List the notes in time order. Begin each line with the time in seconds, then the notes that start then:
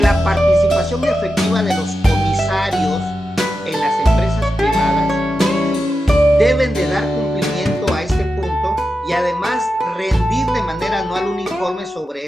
0.02 E1 E2 E5, kick, ride
0.37 D5
0.70 E2 E5, ride
1.03 E5
1.37 F#2, snare, ride
1.70 F#5, ride
2.04 G1 G2 G5, kick, ride
2.39 E5
2.71 F#2 F#5, ride
3.38 G2 B4, snare, ride
3.72 A4, ride
4.05 A1 A2 E5, kick, ride
4.42 C#5
4.59 A4
4.72 E3 G3 C#4 E4, ride
5.09 C#5
5.39 E3 G3 C#4 E4 C#5, snare, ride
5.74 C#4 E4, ride
5.94 B4
6.07 D2 D3 D5, kick, ride
6.75 D3 A3 D4 F#4, ride
7.42 D3 A3 D4 F#4, snare
7.65 mid tom
7.75 D4 F#4
7.87 floor tom
8.09 D2 F#4, kick, closed hi-hat
8.43 A4
8.77 B4, closed hi-hat
9.12 B4
9.44 A4, cross-stick, closed hi-hat
9.80 B4
10.11 A1 A4, kick, closed hi-hat
10.48 B4
10.79 A4, closed hi-hat
11.16 F#4
11.46 cross-stick, closed hi-hat
11.51 F#4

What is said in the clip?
la participación efectiva de los comisarios en las empresas privadas, ¿sí? Deben de dar cumplimiento a este punto y además rendir de manera anual un informe sobre